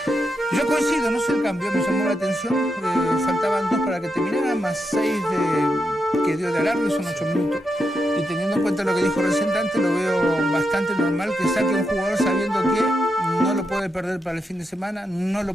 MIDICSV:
0, 0, Header, 1, 3, 480
1, 0, Start_track
1, 0, Key_signature, -2, "minor"
1, 0, Tempo, 302877
1, 601, Time_signature, 4, 2, 24, 8
1, 21866, End_track
2, 0, Start_track
2, 0, Title_t, "Accordion"
2, 0, Program_c, 0, 21
2, 123, Note_on_c, 0, 72, 95
2, 569, Note_off_c, 0, 72, 0
2, 608, Note_on_c, 0, 70, 91
2, 2225, Note_off_c, 0, 70, 0
2, 2536, Note_on_c, 0, 72, 93
2, 3256, Note_on_c, 0, 74, 91
2, 3274, Note_off_c, 0, 72, 0
2, 3362, Note_off_c, 0, 74, 0
2, 3508, Note_on_c, 0, 74, 97
2, 3946, Note_off_c, 0, 74, 0
2, 3988, Note_on_c, 0, 72, 85
2, 4426, Note_off_c, 0, 72, 0
2, 4480, Note_on_c, 0, 69, 87
2, 6083, Note_off_c, 0, 69, 0
2, 6391, Note_on_c, 0, 72, 75
2, 6829, Note_off_c, 0, 72, 0
2, 6874, Note_on_c, 0, 72, 87
2, 6977, Note_off_c, 0, 72, 0
2, 7103, Note_on_c, 0, 74, 81
2, 7209, Note_off_c, 0, 74, 0
2, 7345, Note_on_c, 0, 74, 87
2, 7786, Note_off_c, 0, 74, 0
2, 7827, Note_on_c, 0, 72, 73
2, 8298, Note_on_c, 0, 69, 82
2, 8314, Note_off_c, 0, 72, 0
2, 9913, Note_off_c, 0, 69, 0
2, 10217, Note_on_c, 0, 70, 81
2, 10885, Note_off_c, 0, 70, 0
2, 10931, Note_on_c, 0, 74, 91
2, 11040, Note_off_c, 0, 74, 0
2, 11164, Note_on_c, 0, 74, 81
2, 11615, Note_off_c, 0, 74, 0
2, 11897, Note_on_c, 0, 72, 84
2, 12004, Note_off_c, 0, 72, 0
2, 12139, Note_on_c, 0, 74, 87
2, 13513, Note_off_c, 0, 74, 0
2, 14038, Note_on_c, 0, 70, 91
2, 14491, Note_off_c, 0, 70, 0
2, 14522, Note_on_c, 0, 72, 92
2, 14763, Note_on_c, 0, 74, 97
2, 14775, Note_off_c, 0, 72, 0
2, 14967, Note_off_c, 0, 74, 0
2, 14991, Note_on_c, 0, 74, 104
2, 15485, Note_on_c, 0, 72, 85
2, 15496, Note_off_c, 0, 74, 0
2, 15952, Note_on_c, 0, 70, 94
2, 15982, Note_off_c, 0, 72, 0
2, 17576, Note_off_c, 0, 70, 0
2, 17873, Note_on_c, 0, 72, 94
2, 18549, Note_off_c, 0, 72, 0
2, 18589, Note_on_c, 0, 74, 103
2, 18701, Note_off_c, 0, 74, 0
2, 18832, Note_on_c, 0, 74, 95
2, 19306, Note_on_c, 0, 72, 92
2, 19333, Note_off_c, 0, 74, 0
2, 19761, Note_off_c, 0, 72, 0
2, 19790, Note_on_c, 0, 69, 90
2, 21412, Note_off_c, 0, 69, 0
2, 21722, Note_on_c, 0, 72, 97
2, 21866, Note_off_c, 0, 72, 0
2, 21866, End_track
3, 0, Start_track
3, 0, Title_t, "Clean electric guitar"
3, 0, Program_c, 1, 27
3, 113, Note_on_c, 1, 62, 65
3, 121, Note_on_c, 1, 67, 63
3, 124, Note_on_c, 1, 70, 80
3, 370, Note_off_c, 1, 62, 0
3, 371, Note_off_c, 1, 67, 0
3, 374, Note_off_c, 1, 70, 0
3, 838, Note_on_c, 1, 62, 61
3, 843, Note_on_c, 1, 67, 59
3, 852, Note_on_c, 1, 70, 68
3, 924, Note_off_c, 1, 62, 0
3, 927, Note_off_c, 1, 67, 0
3, 930, Note_off_c, 1, 70, 0
3, 1086, Note_on_c, 1, 62, 66
3, 1094, Note_on_c, 1, 67, 62
3, 1103, Note_on_c, 1, 70, 64
3, 1421, Note_off_c, 1, 62, 0
3, 1425, Note_off_c, 1, 67, 0
3, 1429, Note_off_c, 1, 70, 0
3, 2045, Note_on_c, 1, 62, 85
3, 2055, Note_on_c, 1, 67, 75
3, 2059, Note_on_c, 1, 70, 88
3, 2297, Note_off_c, 1, 62, 0
3, 2303, Note_off_c, 1, 67, 0
3, 2303, Note_off_c, 1, 70, 0
3, 2762, Note_on_c, 1, 60, 63
3, 2766, Note_on_c, 1, 65, 54
3, 2778, Note_on_c, 1, 69, 67
3, 2848, Note_off_c, 1, 60, 0
3, 2851, Note_off_c, 1, 65, 0
3, 2854, Note_off_c, 1, 69, 0
3, 3003, Note_on_c, 1, 60, 64
3, 3010, Note_on_c, 1, 65, 56
3, 3018, Note_on_c, 1, 69, 68
3, 3342, Note_off_c, 1, 60, 0
3, 3345, Note_off_c, 1, 65, 0
3, 3349, Note_off_c, 1, 69, 0
3, 3963, Note_on_c, 1, 60, 73
3, 3972, Note_on_c, 1, 65, 58
3, 3976, Note_on_c, 1, 69, 72
3, 4219, Note_off_c, 1, 60, 0
3, 4222, Note_off_c, 1, 65, 0
3, 4225, Note_off_c, 1, 69, 0
3, 4681, Note_on_c, 1, 60, 63
3, 4688, Note_on_c, 1, 65, 59
3, 4697, Note_on_c, 1, 69, 65
3, 4769, Note_off_c, 1, 60, 0
3, 4773, Note_off_c, 1, 65, 0
3, 4777, Note_off_c, 1, 69, 0
3, 4930, Note_on_c, 1, 60, 61
3, 4936, Note_on_c, 1, 65, 57
3, 4943, Note_on_c, 1, 69, 71
3, 5266, Note_off_c, 1, 60, 0
3, 5270, Note_off_c, 1, 65, 0
3, 5272, Note_off_c, 1, 69, 0
3, 5883, Note_on_c, 1, 60, 78
3, 5890, Note_on_c, 1, 65, 70
3, 5899, Note_on_c, 1, 69, 87
3, 6139, Note_off_c, 1, 60, 0
3, 6144, Note_off_c, 1, 65, 0
3, 6145, Note_off_c, 1, 69, 0
3, 6609, Note_on_c, 1, 62, 60
3, 6614, Note_on_c, 1, 66, 57
3, 6623, Note_on_c, 1, 69, 68
3, 6695, Note_off_c, 1, 62, 0
3, 6696, Note_off_c, 1, 66, 0
3, 6702, Note_off_c, 1, 69, 0
3, 6841, Note_on_c, 1, 62, 58
3, 6847, Note_on_c, 1, 66, 62
3, 6857, Note_on_c, 1, 69, 73
3, 7183, Note_off_c, 1, 62, 0
3, 7186, Note_off_c, 1, 66, 0
3, 7188, Note_off_c, 1, 69, 0
3, 7808, Note_on_c, 1, 62, 72
3, 7817, Note_on_c, 1, 66, 60
3, 7825, Note_on_c, 1, 69, 82
3, 8063, Note_off_c, 1, 62, 0
3, 8065, Note_off_c, 1, 66, 0
3, 8071, Note_off_c, 1, 69, 0
3, 8521, Note_on_c, 1, 62, 60
3, 8531, Note_on_c, 1, 66, 57
3, 8537, Note_on_c, 1, 69, 66
3, 8611, Note_off_c, 1, 62, 0
3, 8617, Note_off_c, 1, 66, 0
3, 8618, Note_off_c, 1, 69, 0
3, 8766, Note_on_c, 1, 62, 65
3, 8779, Note_on_c, 1, 66, 60
3, 8782, Note_on_c, 1, 69, 70
3, 9106, Note_off_c, 1, 62, 0
3, 9113, Note_off_c, 1, 66, 0
3, 9113, Note_off_c, 1, 69, 0
3, 9724, Note_on_c, 1, 62, 78
3, 9736, Note_on_c, 1, 66, 76
3, 9740, Note_on_c, 1, 69, 89
3, 9981, Note_off_c, 1, 62, 0
3, 9987, Note_off_c, 1, 66, 0
3, 9988, Note_off_c, 1, 69, 0
3, 10443, Note_on_c, 1, 62, 65
3, 10452, Note_on_c, 1, 67, 62
3, 10457, Note_on_c, 1, 70, 67
3, 10533, Note_off_c, 1, 62, 0
3, 10536, Note_off_c, 1, 67, 0
3, 10539, Note_off_c, 1, 70, 0
3, 10684, Note_on_c, 1, 62, 65
3, 10691, Note_on_c, 1, 67, 59
3, 10696, Note_on_c, 1, 70, 70
3, 11025, Note_off_c, 1, 62, 0
3, 11028, Note_off_c, 1, 67, 0
3, 11031, Note_off_c, 1, 70, 0
3, 11649, Note_on_c, 1, 62, 75
3, 11656, Note_on_c, 1, 67, 65
3, 11665, Note_on_c, 1, 70, 80
3, 11903, Note_off_c, 1, 62, 0
3, 11908, Note_off_c, 1, 67, 0
3, 11910, Note_off_c, 1, 70, 0
3, 12364, Note_on_c, 1, 62, 59
3, 12372, Note_on_c, 1, 67, 59
3, 12375, Note_on_c, 1, 70, 67
3, 12454, Note_off_c, 1, 62, 0
3, 12455, Note_off_c, 1, 67, 0
3, 12459, Note_off_c, 1, 70, 0
3, 12603, Note_on_c, 1, 62, 63
3, 12609, Note_on_c, 1, 67, 59
3, 12621, Note_on_c, 1, 70, 73
3, 12945, Note_off_c, 1, 62, 0
3, 12949, Note_off_c, 1, 67, 0
3, 12951, Note_off_c, 1, 70, 0
3, 13561, Note_on_c, 1, 62, 88
3, 13575, Note_on_c, 1, 67, 72
3, 13575, Note_on_c, 1, 70, 87
3, 13820, Note_off_c, 1, 62, 0
3, 13823, Note_off_c, 1, 67, 0
3, 13826, Note_off_c, 1, 70, 0
3, 14288, Note_on_c, 1, 62, 66
3, 14292, Note_on_c, 1, 67, 54
3, 14305, Note_on_c, 1, 70, 73
3, 14375, Note_off_c, 1, 62, 0
3, 14378, Note_off_c, 1, 67, 0
3, 14380, Note_off_c, 1, 70, 0
3, 14518, Note_on_c, 1, 62, 72
3, 14525, Note_on_c, 1, 67, 65
3, 14532, Note_on_c, 1, 70, 73
3, 14862, Note_off_c, 1, 62, 0
3, 14864, Note_off_c, 1, 67, 0
3, 14868, Note_off_c, 1, 70, 0
3, 15480, Note_on_c, 1, 62, 76
3, 15487, Note_on_c, 1, 67, 64
3, 15494, Note_on_c, 1, 70, 77
3, 15738, Note_off_c, 1, 62, 0
3, 15741, Note_off_c, 1, 67, 0
3, 15745, Note_off_c, 1, 70, 0
3, 16209, Note_on_c, 1, 62, 69
3, 16217, Note_on_c, 1, 67, 61
3, 16222, Note_on_c, 1, 70, 67
3, 16294, Note_off_c, 1, 62, 0
3, 16298, Note_off_c, 1, 67, 0
3, 16300, Note_off_c, 1, 70, 0
3, 16450, Note_on_c, 1, 62, 70
3, 16455, Note_on_c, 1, 67, 64
3, 16469, Note_on_c, 1, 70, 69
3, 16786, Note_off_c, 1, 62, 0
3, 16790, Note_off_c, 1, 67, 0
3, 16793, Note_off_c, 1, 70, 0
3, 17413, Note_on_c, 1, 62, 88
3, 17420, Note_on_c, 1, 67, 80
3, 17425, Note_on_c, 1, 70, 98
3, 17663, Note_off_c, 1, 62, 0
3, 17665, Note_off_c, 1, 67, 0
3, 17669, Note_off_c, 1, 70, 0
3, 18128, Note_on_c, 1, 60, 62
3, 18139, Note_on_c, 1, 65, 61
3, 18146, Note_on_c, 1, 69, 80
3, 18212, Note_off_c, 1, 60, 0
3, 18218, Note_off_c, 1, 65, 0
3, 18220, Note_off_c, 1, 69, 0
3, 18370, Note_on_c, 1, 60, 72
3, 18380, Note_on_c, 1, 65, 67
3, 18383, Note_on_c, 1, 69, 75
3, 18705, Note_off_c, 1, 60, 0
3, 18708, Note_off_c, 1, 65, 0
3, 18711, Note_off_c, 1, 69, 0
3, 19327, Note_on_c, 1, 60, 77
3, 19333, Note_on_c, 1, 65, 67
3, 19340, Note_on_c, 1, 69, 86
3, 19578, Note_off_c, 1, 60, 0
3, 19582, Note_off_c, 1, 65, 0
3, 19583, Note_off_c, 1, 69, 0
3, 20036, Note_on_c, 1, 60, 64
3, 20047, Note_on_c, 1, 65, 54
3, 20055, Note_on_c, 1, 69, 72
3, 20125, Note_off_c, 1, 60, 0
3, 20130, Note_off_c, 1, 65, 0
3, 20134, Note_off_c, 1, 69, 0
3, 20282, Note_on_c, 1, 60, 67
3, 20291, Note_on_c, 1, 65, 68
3, 20297, Note_on_c, 1, 69, 76
3, 20619, Note_off_c, 1, 60, 0
3, 20623, Note_off_c, 1, 65, 0
3, 20625, Note_off_c, 1, 69, 0
3, 21239, Note_on_c, 1, 60, 85
3, 21253, Note_on_c, 1, 65, 75
3, 21256, Note_on_c, 1, 69, 90
3, 21494, Note_off_c, 1, 60, 0
3, 21497, Note_off_c, 1, 65, 0
3, 21501, Note_off_c, 1, 69, 0
3, 21866, End_track
0, 0, End_of_file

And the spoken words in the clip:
Yo coincido, no sé el cambio, me llamó la atención. eh, faltaban dos para que terminara, más seis de, que dio de alargue, son ocho minutos. Y teniendo en cuenta lo que dijo recién Dante, lo veo bastante normal que saque un jugador sabiendo que no lo puede perder para el fin de semana, no lo